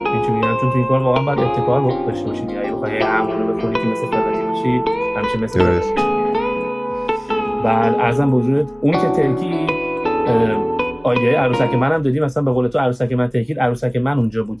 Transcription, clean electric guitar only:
0.06 0.42 G#4 medium
0.43 1.16 C5 loud
1.16 1.36 A#4 loud
1.38 1.86 G#4 medium
1.86 2.07 G4 medium
3.75 4.09 B4 loud
4.12 4.86 A4 loud
4.87 5.22 B4 loud
5.24 5.33 B4 loud
5.60 5.97 A4 loud
5.97 6.34 G#4 loud
6.35 7.09 B4 loud
7.09 7.15 A4 loud
7.30 8.04 G#4 medium
9.69 10.02 B4 medium
10.05 10.79 A4 medium
10.79 10.89 B4 loud
11.16 11.50 B4 medium
11.53 11.85 A#4 loud

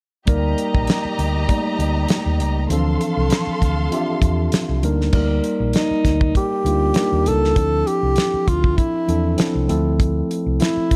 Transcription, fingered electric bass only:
0.27 0.53 D2 medium
0.74 0.86 A#1 medium
1.05 muted fingered electric bass stroke soft
1.19 1.44 D2 medium
1.79 2.04 D2 medium
2.26 2.40 D#2 medium
2.40 2.65 C#2 medium
2.70 2.95 D2 loud
3.17 3.29 C2 medium
3.47 muted fingered electric bass stroke soft
3.62 3.87 D2 medium
4.21 4.47 E2 medium
4.53 muted fingered electric bass stroke soft
4.69 4.81 C2 medium
4.83 5.08 D2 medium
5.13 5.39 D2 medium
5.60 5.72 A#1 medium
5.91 muted fingered electric bass stroke soft
6.05 6.30 D2 medium
6.65 6.91 D2 medium
7.12 7.28 D#2 medium
7.26 7.52 C#2 medium
7.56 7.82 D2 loud
8.03 8.15 C2 medium
8.34 muted fingered electric bass stroke soft
8.48 8.73 D2 medium
9.08 9.34 E2 medium
9.39 muted fingered electric bass stroke soft
9.55 9.67 C2 medium
9.70 10.21 D2 medium
10.46 10.58 C2 medium
10.77 muted fingered electric bass stroke soft
10.91 10.96 A1 medium

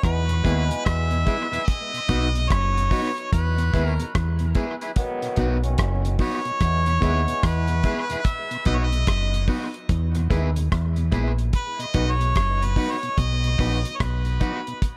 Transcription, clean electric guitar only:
0.30 muted clean electric guitar stroke soft
0.44 0.63 E4 loud
0.44 0.63 G#4 loud
0.44 0.64 B4 loud
1.27 1.45 E4 medium
1.27 1.46 G#4 medium
1.27 1.46 B4 medium
1.53 1.62 E4 soft
1.53 1.61 G#4 medium
1.53 1.61 B4 medium
2.09 2.27 D#4 medium
2.09 2.27 F#4 medium
2.09 2.28 B4 medium
2.91 3.09 D#4 medium
2.91 3.10 F#4 medium
2.91 3.10 B4 medium
3.59 muted clean electric guitar stroke soft
3.73 3.92 E4 loud
3.73 3.92 G#4 loud
3.73 3.92 B4 loud
4.55 4.74 E4 medium
4.55 4.74 G#4 medium
4.55 4.75 B4 medium
4.82 4.90 E4 soft
4.82 4.90 G#4 medium
4.82 4.90 B4 medium
5.38 5.56 D#4 medium
5.38 5.57 F#4 medium
5.38 5.57 B4 medium
6.20 6.38 D#4 medium
6.20 6.39 F#4 medium
6.20 6.39 B4 medium
6.87 muted clean electric guitar stroke soft
7.02 7.20 E4 loud
7.02 7.21 G#4 loud
7.02 7.21 B4 loud
7.85 8.03 E4 medium
7.85 8.03 G#4 medium
7.85 8.03 B4 medium
8.11 8.19 E4 medium
8.11 8.19 G#4 medium
8.11 8.19 B4 medium
8.66 8.84 D#4 medium
8.66 8.85 F#4 medium
8.66 8.85 B4 loud
9.48 9.66 D#4 medium
9.48 9.67 F#4 medium
9.48 9.67 B4 medium
10.15 muted clean electric guitar stroke soft
10.30 10.49 E4 medium
10.30 10.49 G#4 medium
10.30 10.49 B4 loud
11.12 11.30 E4 medium
11.12 11.31 G#4 medium
11.12 11.32 B4 medium
11.94 12.13 D#4 medium
11.94 12.13 F#4 medium
11.94 12.14 B4 medium
12.77 12.95 D#4 medium
12.77 12.96 F#4 medium
12.77 12.96 B4 medium
13.58 13.77 D#4 medium
13.58 13.78 F#4 medium
13.58 13.78 B4 medium
14.40 14.59 D#4 medium
14.40 14.60 F#4 medium
14.40 14.60 B4 medium

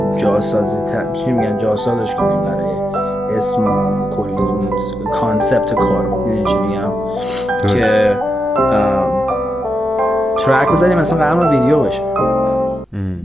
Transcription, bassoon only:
0.00 1.40 E3 soft
1.38 2.20 B3 soft
2.21 2.97 G3 soft
2.95 4.81 B3 medium
5.09 5.74 D4 medium
5.77 6.15 B3 medium
6.13 6.49 F#3 soft
6.47 6.85 G3 soft
6.83 7.17 A3 soft
7.16 7.85 B3 medium
7.86 8.23 B3 medium
8.22 8.59 D4 medium
8.58 9.32 C4 medium
9.30 9.63 B3 medium
9.64 10.73 A3 medium
10.72 11.10 G3 medium
11.09 11.47 B3 medium
11.45 11.84 A3 medium
11.82 12.22 G3 medium
12.21 12.72 C4 medium

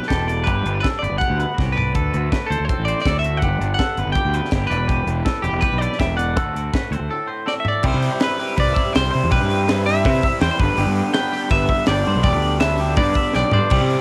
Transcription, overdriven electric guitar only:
7.83 8.21 C3 medium
7.83 8.21 G3 medium
7.83 8.23 C4 loud
7.83 8.22 E4 loud
8.21 8.56 C3 medium
8.21 8.39 G3 medium
8.21 8.38 C4 medium
8.21 8.37 E4 medium
8.38 8.58 G3 medium
8.38 8.57 C4 medium
8.38 8.59 E4 medium
8.57 8.93 C3 loud
8.57 8.94 G3 loud
8.57 8.94 C4 loud
8.57 8.95 E4 loud
8.94 9.30 C3 medium
8.94 9.14 G3 medium
8.94 9.12 C4 medium
8.94 9.12 E4 medium
9.13 9.32 G3 medium
9.13 9.32 C4 medium
9.13 9.32 E4 medium
9.31 9.66 C3 medium
9.31 9.67 G3 loud
9.31 9.67 C4 medium
9.31 9.69 E4 loud
9.67 10.03 C3 medium
9.67 9.88 G3 medium
9.67 9.86 C4 medium
9.67 9.86 E4 medium
9.86 10.05 G3 medium
9.86 10.04 C4 medium
9.86 10.06 E4 medium
10.04 10.39 C3 loud
10.04 10.41 G3 loud
10.04 10.41 C4 loud
10.04 10.43 E4 loud
10.40 10.58 C3 medium
10.40 10.61 G3 medium
10.40 10.59 C4 medium
10.40 10.60 E4 loud
10.60 10.77 G2 medium
10.60 10.78 D3 medium
10.60 10.79 G3 medium
10.60 10.79 B3 medium
10.60 10.80 D4 medium
10.77 11.50 G2 loud
10.77 11.14 D3 loud
10.77 11.15 G3 loud
10.77 11.16 B3 loud
10.77 11.17 D4 loud
11.15 11.51 D3 medium
11.15 11.35 G3 medium
11.15 11.34 B3 medium
11.15 11.33 D4 medium
11.33 11.52 G3 medium
11.33 11.52 B3 medium
11.33 11.52 D4 medium
11.51 12.06 G2 loud
11.51 11.84 D3 medium
11.51 11.87 G3 loud
11.51 11.87 B3 loud
11.51 11.86 D4 loud
11.85 12.21 D3 medium
11.85 12.07 G3 medium
11.85 12.06 B3 medium
11.85 12.03 D4 medium
12.04 12.23 G3 medium
12.04 12.24 B3 medium
12.04 12.23 D4 medium
12.22 12.79 G2 medium
12.22 12.57 D3 loud
12.22 12.59 G3 loud
12.22 12.60 B3 loud
12.22 12.59 D4 loud
12.58 12.94 D3 medium
12.58 12.78 G3 medium
12.58 12.78 B3 medium
12.58 12.76 D4 medium
12.77 12.95 G3 medium
12.77 12.97 B3 medium
12.77 12.96 D4 medium
12.95 13.52 G2 loud
12.95 13.31 D3 loud
12.95 13.33 G3 loud
12.95 13.33 B3 loud
12.95 13.33 D4 loud
13.32 13.69 D3 medium
13.32 13.54 G3 medium
13.32 13.53 B3 medium
13.32 13.52 D4 loud
13.53 13.71 G3 medium
13.53 13.71 B3 medium
13.53 13.70 D4 medium
13.70 14.01 C3 loud
13.70 14.01 G3 loud
13.70 14.01 C4 loud
13.70 14.01 E4 loud

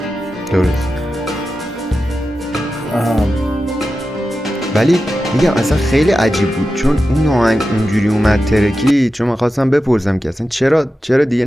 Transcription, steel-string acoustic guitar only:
0.00 0.32 D#3 medium
0.00 0.32 G3 medium
0.00 0.32 A#3 medium
0.00 0.32 D4 medium
0.00 0.32 G4 medium
0.32 0.49 F3 medium
0.32 0.49 A#3 medium
0.32 0.48 D4 medium
0.32 0.47 A#4 medium
0.48 0.63 F3 soft
0.48 0.63 A#3 medium
0.48 0.64 D4 soft
0.48 0.63 A#4 medium
0.64 1.13 A#2 medium
0.64 1.13 D3 medium
0.64 1.13 F3 medium
0.64 1.12 A#3 medium
0.64 1.12 D4 medium
0.64 1.11 A#4 medium
1.12 1.26 F3 soft
1.12 1.26 A#3 soft
1.12 1.27 D4 medium
1.12 1.27 A#4 medium
1.27 1.59 A#2 medium
1.27 1.59 D3 medium
1.27 1.57 F3 medium
1.27 1.57 A#3 medium
1.27 1.58 D4 medium
1.27 1.58 A#4 medium
1.58 1.76 F3 medium
1.58 1.76 A#3 medium
1.58 1.75 D4 medium
1.58 1.74 A#4 medium
1.75 1.90 F3 soft
1.75 1.90 A#3 soft
1.75 1.91 D4 soft
1.75 1.90 A#4 soft
1.91 2.08 F3 medium
1.91 2.08 A#3 medium
1.91 2.07 D4 medium
1.91 2.07 A#4 medium
2.08 2.40 F3 soft
2.08 2.39 A#3 soft
2.08 2.39 D4 soft
2.08 2.38 A#4 medium
2.39 2.52 F3 soft
2.39 2.52 A#3 soft
2.39 2.52 D4 soft
2.39 2.53 A#4 soft
2.52 2.85 A#2 medium
2.52 2.86 D3 medium
2.52 2.84 F3 medium
2.52 2.85 A#3 medium
2.52 2.85 D4 medium
2.52 2.86 A#4 medium
2.85 3.03 F3 medium
2.85 3.03 A#3 medium
2.85 3.02 D4 medium
2.85 3.02 A#4 medium
3.03 3.17 F3 soft
3.03 3.18 A#3 soft
3.03 3.17 D4 medium
3.03 3.18 A#4 medium
3.18 3.67 C3 medium
3.18 3.67 G3 medium
3.18 3.67 C4 medium
3.18 3.67 D4 medium
3.18 3.66 C5 medium
3.67 3.80 C4 soft
3.67 3.81 D4 soft
3.67 3.81 C5 medium
3.80 4.13 C3 medium
3.80 4.13 G3 medium
3.80 4.13 C4 medium
3.80 4.13 D4 medium
3.80 4.14 C5 medium
4.14 4.31 G3 medium
4.14 4.31 C4 medium
4.14 4.30 D4 medium
4.14 4.29 C5 medium
4.30 4.44 C4 soft
4.30 4.44 D4 soft
4.30 4.44 C5 medium
4.44 4.62 G3 medium
4.44 4.62 C4 medium
4.44 4.61 D4 medium
4.44 4.61 C5 medium
4.62 5.07 C4 soft
4.62 5.07 D4 soft
4.62 5.08 C5 medium
5.08 5.40 C3 medium
5.08 5.38 G3 medium
5.08 5.39 C4 medium
5.08 5.39 D4 medium
5.08 5.40 C5 medium
5.39 5.57 G3 medium
5.39 5.57 C4 medium
5.39 5.56 D4 medium
5.39 5.55 C5 medium
5.56 5.71 C4 soft
5.56 5.71 D4 medium
5.56 5.71 C5 medium
5.72 6.03 F3 medium
5.72 6.02 G#3 medium
5.72 6.02 C4 medium
5.72 6.03 F4 medium
5.72 6.04 G4 medium
6.03 6.21 G#3 medium
6.03 6.20 C4 medium
6.03 6.19 F4 medium
6.03 6.19 G4 medium
6.20 6.34 C4 soft
6.20 6.33 F4 medium
6.20 6.34 G4 medium
6.34 6.66 F3 medium
6.34 6.65 G#3 medium
6.34 6.66 C4 medium
6.34 6.66 F4 medium
6.34 6.67 G4 medium
6.66 6.84 G#3 medium
6.66 6.84 C4 medium
6.66 6.83 F4 medium
6.66 6.82 G4 medium
6.83 7.16 C4 soft
6.83 7.15 F4 soft
6.83 7.14 G4 medium
7.15 7.28 C4 soft
7.15 7.29 F4 soft
7.15 7.30 G4 medium
7.29 7.47 G#3 medium
7.29 7.47 C4 medium
7.29 7.47 F4 medium
7.29 7.45 G4 medium
7.46 7.60 C4 soft
7.46 7.61 F4 soft
7.46 7.61 G4 medium
7.60 8.10 F3 medium
7.60 8.10 G#3 medium
7.60 8.10 C4 medium
7.60 8.10 F4 medium
7.60 8.09 G4 medium
8.11 8.24 C4 soft
8.11 8.24 F4 medium
8.11 8.24 G4 medium
8.24 8.56 D#3 medium
8.24 8.54 G3 medium
8.24 8.54 A#3 medium
8.24 8.55 D4 medium
8.24 8.56 G4 medium
8.55 8.73 G3 medium
8.55 8.74 A#3 medium
8.55 8.73 D4 medium
8.55 8.72 G4 medium
8.73 8.87 A#3 soft
8.73 8.88 D4 soft
8.73 8.88 G4 medium

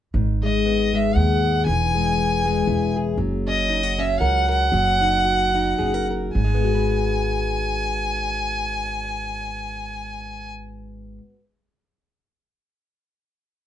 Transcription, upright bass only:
0.14 1.12 G#1 medium
1.16 1.64 D#2 medium
1.67 2.64 E1 medium
2.67 3.16 E1 medium
3.17 4.16 F#1 medium
4.20 4.70 C#2 medium
4.72 5.76 F#1 medium
5.79 6.32 F#1 medium
6.35 11.17 G#1 medium

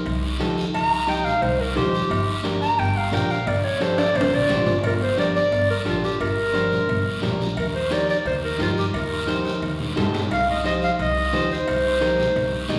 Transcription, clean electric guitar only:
0.40 0.64 D#4 medium
0.40 0.64 G4 medium
0.40 0.64 A4 medium
1.07 1.32 D#4 medium
1.07 1.32 G4 medium
1.07 1.32 D#5 medium
1.76 2.00 D#4 medium
1.76 2.00 G4 medium
1.76 2.01 C5 medium
2.44 2.68 D4 medium
2.44 2.69 G4 medium
2.44 2.69 A#4 medium
3.12 3.37 D4 medium
3.12 3.37 G4 medium
3.12 3.37 A#4 medium
3.80 4.05 D4 medium
3.80 4.05 G4 medium
3.80 4.05 A4 medium
4.49 4.73 D4 medium
4.49 4.74 G4 medium
4.49 4.74 C5 medium
5.18 5.42 D4 medium
5.18 5.42 G4 medium
5.18 5.42 A#4 medium
5.85 6.10 D4 medium
5.85 6.10 G4 medium
5.85 6.10 A4 medium
6.54 6.78 D4 medium
6.54 6.78 G4 medium
6.54 6.78 C5 medium
7.22 7.47 D4 medium
7.22 7.47 G4 medium
7.22 7.47 A#4 medium
7.91 8.15 D#4 medium
7.91 8.15 G4 medium
7.91 8.16 A#4 medium
8.59 8.83 D#4 medium
8.59 8.84 G4 medium
8.59 8.84 A#4 medium
9.27 9.52 D#4 medium
9.27 9.52 G4 medium
9.27 9.52 C5 medium
9.96 10.20 D#4 medium
9.96 10.21 G4 medium
9.96 10.21 A4 medium
10.64 10.89 D#4 medium
10.64 10.89 G4 medium
10.64 10.89 C5 medium
11.33 11.57 D#4 medium
11.33 11.58 G4 medium
11.33 11.58 C5 medium
12.01 12.25 D#4 medium
12.01 12.25 G4 medium
12.01 12.26 A#4 medium
12.69 12.79 D#4 medium
12.69 12.79 G4 medium
12.69 12.79 D#5 loud

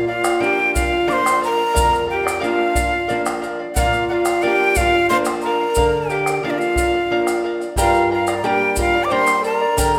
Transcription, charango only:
0.07 0.24 A#4 medium
0.07 0.25 D5 medium
0.07 0.23 F5 medium
0.24 0.39 D5 soft
0.24 0.40 F5 medium
0.40 0.73 A#4 medium
0.40 0.74 D5 medium
0.40 0.74 F5 medium
0.74 0.91 A#4 medium
0.74 0.92 D5 medium
0.74 0.90 F5 medium
0.92 1.06 D5 soft
0.92 1.07 F5 medium
1.07 1.40 A#4 medium
1.07 1.40 D5 medium
1.07 1.41 F5 medium
1.41 1.58 A#4 medium
1.41 1.58 D5 medium
1.41 1.56 F5 medium
1.58 1.73 D5 soft
1.58 1.73 F5 medium
1.74 2.06 A#4 medium
1.74 2.07 D5 medium
1.74 2.07 F5 loud
2.07 2.25 A#4 medium
2.07 2.23 D5 medium
2.07 2.22 F5 medium
2.23 2.39 D5 soft
2.23 2.40 F5 medium
2.40 2.73 A#4 medium
2.40 2.74 D5 medium
2.40 2.75 F5 loud
2.75 2.92 A#4 medium
2.75 2.91 D5 medium
2.75 2.90 F5 medium
2.91 3.07 D5 soft
2.91 3.08 F5 medium
3.08 3.41 A#4 medium
3.08 3.41 D5 medium
3.08 3.42 F5 loud
3.42 3.59 A#4 medium
3.42 3.59 D5 medium
3.42 3.58 F5 medium
3.59 3.75 D5 soft
3.59 3.76 F5 medium
3.76 4.09 A#4 medium
3.76 4.10 D5 loud
3.76 4.10 F5 loud
4.10 4.27 A#4 medium
4.10 4.26 D5 medium
4.10 4.24 F5 medium
4.26 4.42 D5 soft
4.26 4.42 F5 medium
4.42 4.75 A#4 medium
4.42 4.76 D5 medium
4.42 4.76 F5 loud
4.76 4.93 A#4 medium
4.76 4.94 D5 medium
4.76 4.92 F5 medium
4.93 5.09 D5 soft
4.93 5.10 F5 medium
5.10 5.43 A#4 medium
5.10 5.44 D5 medium
5.10 5.44 F5 medium
5.44 5.61 A#4 medium
5.44 5.61 D5 medium
5.44 5.59 F5 medium
5.61 5.76 D5 soft
5.61 5.77 F5 medium
5.76 6.08 A#4 medium
5.76 6.09 D5 medium
5.76 6.10 F5 loud
6.10 6.27 A#4 medium
6.10 6.27 D5 medium
6.10 6.26 F5 medium
6.27 6.43 D5 soft
6.27 6.43 F5 medium
6.43 6.76 A#4 medium
6.43 6.77 D5 medium
6.43 6.78 F5 loud
6.78 6.94 A#4 medium
6.78 6.94 D5 medium
6.78 6.93 F5 medium
6.94 7.11 D5 soft
6.94 7.11 F5 medium
7.12 7.43 A#4 medium
7.12 7.44 D5 medium
7.12 7.45 F5 medium
7.44 7.61 A#4 medium
7.44 7.61 D5 medium
7.44 7.59 F5 medium
7.60 7.77 D5 soft
7.60 7.77 F5 medium
7.77 8.11 G4 medium
7.77 8.10 A#4 medium
7.77 8.11 D5 medium
7.77 8.10 G5 medium
7.77 8.11 A#5 loud
8.11 8.28 A#4 medium
8.11 8.27 D5 medium
8.11 8.28 G5 soft
8.11 8.27 A#5 medium
8.28 8.43 A#4 soft
8.28 8.43 D5 medium
8.28 8.44 A#5 medium
8.44 8.78 G4 medium
8.44 8.77 A#4 medium
8.44 8.78 D5 medium
8.44 8.77 G5 medium
8.44 8.78 A#5 loud
8.78 8.94 A#4 medium
8.78 8.94 D5 medium
8.78 8.95 G5 medium
8.78 8.93 A#5 medium
8.94 9.10 A#4 soft
8.94 9.11 D5 medium
8.94 9.11 A#5 medium
9.11 9.45 G4 medium
9.11 9.43 A#4 medium
9.11 9.43 D5 medium
9.11 9.42 G5 medium
9.11 9.43 A#5 medium
9.43 9.60 A#4 medium
9.43 9.60 D5 medium
9.43 9.61 G5 medium
9.43 9.59 A#5 medium
9.60 9.77 A#4 soft
9.60 9.77 D5 medium
9.60 9.77 A#5 medium
9.78 9.99 G4 medium
9.78 9.99 A#4 medium
9.78 9.99 D5 medium
9.78 9.99 G5 medium
9.78 9.99 A#5 loud

